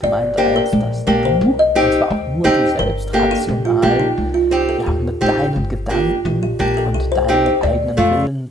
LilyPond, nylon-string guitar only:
\new Staff \with { instrumentName = "Nylon-string guitar" } { \time 4/4 \key g \minor \tempo 4 = 174 r4 <bes d' g'>8 r4. <bes d' g'>8 r8 | r4 <c' ees' g'>8 r4. <c' ees' g'>8 r8 | r4 <bes d' g'>8 r4. <bes d' g'>8 r8 | r4 <c' ees' g'>8 r4. <c' ees' g'>8 r8 |
r4 <bes d' g'>8 r4. <bes d' g'>8 r8 | r4 <c' ees' g'>8 r4. <a d' f'>8 r8 | }